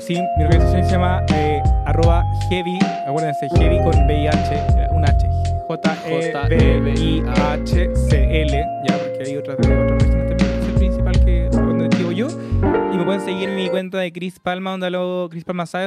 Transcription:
0.00 0.46 A#3 medium
0.00 0.47 F4 medium
0.00 0.49 G#4 medium
0.00 0.50 A#4 medium
0.00 0.22 C#5 medium
0.00 0.51 C#5 medium
0.14 1.25 F5 medium
0.14 shaker soft
0.36 0.50 E1 medium
0.47 3.49 F3 medium
0.47 3.51 C4 medium
0.52 1.83 F1 loud
0.52 3.52 F4 medium
0.52 kick loud
0.52 closed hi-hat medium
0.56 3.54 G#4 medium
0.56 3.55 D#5 medium
0.89 closed hi-hat soft
0.89 shaker soft
1.28 2.07 G5 medium
1.28 snare loud
1.28 closed hi-hat medium
1.65 kick medium
1.65 shaker soft
1.88 2.51 G1 medium
2.03 2.71 G#5 medium
2.03 kick loud
2.03 closed hi-hat medium
2.41 closed hi-hat soft
2.41 shaker soft
2.75 2.81 G5 medium
2.80 3.59 F5 loud
2.80 snare loud
2.80 closed hi-hat medium
3.17 shaker soft
3.51 6.53 F3 medium
3.51 6.54 C4 medium
3.56 4.87 F1 loud
3.56 6.56 G4 medium
3.56 6.57 G#4 medium
3.56 3.76 D#5 loud
3.56 kick loud
3.56 closed hi-hat medium
3.62 6.59 D#5 medium
3.79 3.86 G5 medium
3.93 6.30 F5 loud
3.93 kick medium
3.93 closed hi-hat soft
3.93 shaker soft
4.32 snare loud
4.32 closed hi-hat medium
4.55 snare soft
4.69 kick medium
4.69 shaker soft
4.91 5.54 F1 medium
5.07 kick loud
5.07 closed hi-hat medium
5.45 closed hi-hat soft
5.45 shaker soft
5.84 snare loud
5.84 closed hi-hat medium
6.21 7.27 A#4 medium
6.21 shaker soft
6.43 6.57 A1 medium
6.55 9.57 A#2 medium
6.55 9.58 A#3 medium
6.59 7.91 A#1 loud
6.59 9.60 C#4 medium
6.59 kick loud
6.59 closed hi-hat medium
6.63 9.61 G#4 medium
6.63 9.63 C5 medium
6.96 closed hi-hat soft
6.96 shaker medium
7.32 7.37 C#5 medium
7.32 closed hi-hat medium
7.37 8.08 C5 medium
7.37 snare loud
7.73 kick medium
7.73 shaker soft
7.95 8.58 C2 medium
8.07 8.13 D5 medium
8.07 closed hi-hat medium
8.12 8.48 D#5 medium
8.12 kick loud
8.48 8.90 F5 medium
8.48 closed hi-hat soft
8.48 shaker soft
8.88 9.67 C5 medium
8.88 snare loud
8.88 closed hi-hat medium
9.25 shaker soft
9.59 11.47 A#2 medium
9.59 11.48 A#3 medium
9.63 10.94 A#1 medium
9.63 11.50 C#4 medium
9.63 11.88 C#5 medium
9.63 kick loud
9.63 closed hi-hat medium
9.67 11.51 G#4 medium
9.67 11.53 C#5 medium
10.00 kick medium
10.00 closed hi-hat soft
10.00 shaker soft
10.39 snare loud
10.39 closed hi-hat medium
10.62 snare soft
10.76 kick medium
10.76 shaker soft
10.99 11.62 A#1 medium
11.14 kick medium
11.14 closed hi-hat medium
11.52 12.66 A#2 medium
11.52 12.67 A#3 medium
11.52 12.68 C#4 soft
11.52 shaker soft
11.56 12.68 G#4 medium
11.56 12.69 C#5 medium
11.92 snare loud
11.92 closed hi-hat medium
12.28 shaker soft
12.51 12.65 F#1 medium
12.63 13.79 G3 medium
12.63 13.79 D4 medium
12.68 13.79 F4 medium
12.68 13.79 A4 medium
12.74 13.79 A#4 medium
13.41 13.44 C5 medium
13.45 13.64 A#4 medium
13.66 13.79 C5 medium

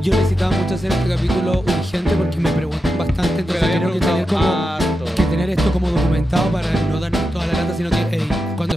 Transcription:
0.00 0.11 G1 medium
0.11 0.49 F#1 medium
0.11 0.24 C3 medium
0.11 0.24 E3 medium
0.11 0.24 A3 medium
0.11 0.24 E4 medium
0.11 0.24 A4 medium
0.11 kick soft
0.11 snare medium
0.11 hi-hat pedal medium
0.37 snare soft
0.50 0.89 G1 medium
0.50 0.73 G3 medium
0.50 0.73 B3 medium
0.50 0.73 E4 medium
0.50 0.74 G4 medium
0.50 brush sweep soft
0.50 kick soft
0.50 snare soft
0.89 1.27 B1 loud
0.89 1.02 G3 medium
0.89 1.02 B3 medium
0.89 1.02 E4 medium
0.89 1.02 G4 medium
0.89 kick soft
0.89 snare medium
0.89 hi-hat pedal medium
1.15 snare soft
1.28 1.66 G2 medium
1.28 1.51 G3 medium
1.28 1.51 B3 medium
1.28 1.52 E4 medium
1.28 1.52 G4 medium
1.28 brush sweep soft
1.28 kick soft
1.28 snare soft
1.54 kick medium
1.67 1.91 F#2 medium
1.67 1.79 G3 medium
1.67 1.80 B3 medium
1.67 1.80 E4 medium
1.67 1.80 G4 medium
1.67 kick soft
1.67 snare medium
1.67 hi-hat pedal medium
1.93 muted upright bass stroke soft
1.93 snare soft
2.05 2.44 E2 medium
2.05 2.28 E3 medium
2.05 2.28 B3 medium
2.05 2.29 D4 medium
2.05 2.29 G#4 medium
2.05 brush sweep soft
2.05 kick soft
2.05 snare soft
2.44 2.83 D2 loud
2.44 2.57 E3 medium
2.44 2.57 B3 medium
2.44 2.57 D4 medium
2.44 2.57 G#4 medium
2.44 kick soft
2.44 snare medium
2.44 hi-hat pedal medium
2.71 snare soft
2.84 3.22 F2 medium
2.84 3.07 E3 medium
2.84 3.07 B3 medium
2.84 3.07 D4 medium
2.84 3.07 G#4 medium
2.84 brush sweep soft
2.84 kick soft
2.84 snare soft
3.09 kick medium
3.22 3.61 E2 medium
3.22 3.35 E3 medium
3.22 3.35 B3 medium
3.22 3.36 D4 medium
3.22 3.36 G#4 medium
3.22 kick soft
3.22 snare medium
3.22 hi-hat pedal medium
3.48 snare soft
3.61 4.00 A2 medium
3.61 3.84 E3 medium
3.61 3.84 G3 medium
3.61 3.85 C4 medium
3.61 3.85 E4 medium
3.61 3.85 A4 medium
3.61 brush sweep soft
3.61 kick soft
3.61 snare soft
4.01 4.39 F#2 medium
4.01 4.13 E3 medium
4.01 4.13 G3 medium
4.01 4.13 C4 medium
4.01 4.14 E4 medium
4.01 4.14 A4 medium
4.01 kick soft
4.01 snare medium
4.01 hi-hat pedal medium
4.27 snare soft
4.40 4.78 G2 medium
4.40 4.62 E3 medium
4.40 4.62 G3 medium
4.40 4.63 C4 medium
4.40 4.63 E4 medium
4.40 4.63 A4 medium
4.40 brush sweep soft
4.40 kick soft
4.40 snare soft
4.79 5.17 E2 medium
4.79 4.91 E3 medium
4.79 4.91 G3 medium
4.79 4.91 C4 medium
4.79 4.92 E4 medium
4.79 4.92 A4 medium
4.79 kick soft
4.79 snare medium
4.79 hi-hat pedal medium
5.05 snare soft
5.18 5.56 D2 medium
5.18 5.40 D3 medium
5.18 5.41 F#3 medium
5.18 5.41 A3 medium
5.18 5.41 D4 medium
5.18 5.41 F#4 medium
5.18 5.41 B4 medium
5.18 brush sweep soft
5.18 kick soft
5.18 snare soft
5.57 5.95 C2 medium
5.57 5.69 D3 medium
5.57 5.69 F#3 medium
5.57 5.69 A3 medium
5.57 5.70 D4 medium
5.57 5.69 F#4 medium
5.57 5.70 B4 medium
5.57 kick soft
5.57 snare medium
5.57 hi-hat pedal medium
5.84 snare soft
5.95 6.34 B1 medium
5.95 6.18 D3 medium
5.95 6.18 F#3 medium
5.95 6.19 A3 medium
5.95 6.19 D4 medium
5.95 6.19 F#4 medium
5.95 6.19 B4 medium
5.95 brush sweep soft
5.95 kick soft
5.95 snare soft
6.35 6.73 A1 medium
6.35 6.47 D3 medium
6.35 6.47 F#3 medium
6.35 6.47 A3 medium
6.35 6.48 D4 medium
6.35 6.48 F#4 medium
6.35 6.48 B4 medium
6.35 kick soft
6.35 snare medium
6.35 hi-hat pedal medium
6.61 snare soft
6.73 7.12 G1 medium
6.73 6.96 G3 medium
6.73 6.96 B3 medium
6.73 6.96 E4 medium
6.73 6.97 G4 medium
6.73 brush sweep medium
6.73 kick soft
6.73 snare soft
7.13 7.51 D2 loud
7.13 7.25 G3 medium
7.13 7.25 B3 medium
7.13 7.25 E4 medium
7.13 7.26 G4 medium
7.13 kick soft
7.13 snare medium
7.13 hi-hat pedal medium
7.39 snare soft
7.52 7.90 E2 medium
7.52 7.74 G3 medium
7.52 7.75 B3 medium
7.52 7.75 E4 medium
7.52 7.75 G4 medium
7.52 brush sweep medium
7.52 kick soft
7.52 snare soft
7.91 8.29 A2 loud
7.91 8.03 G3 medium
7.91 8.03 B3 medium
7.91 8.03 E4 medium
7.91 8.04 G4 medium
7.91 kick soft
7.91 snare medium
7.91 hi-hat pedal medium
8.18 snare soft
8.30 8.68 G2 medium
8.30 8.52 G3 medium
8.30 8.52 B3 medium
8.30 8.53 E4 medium
8.30 8.53 G4 medium
8.30 brush sweep soft
8.30 kick soft
8.30 snare soft

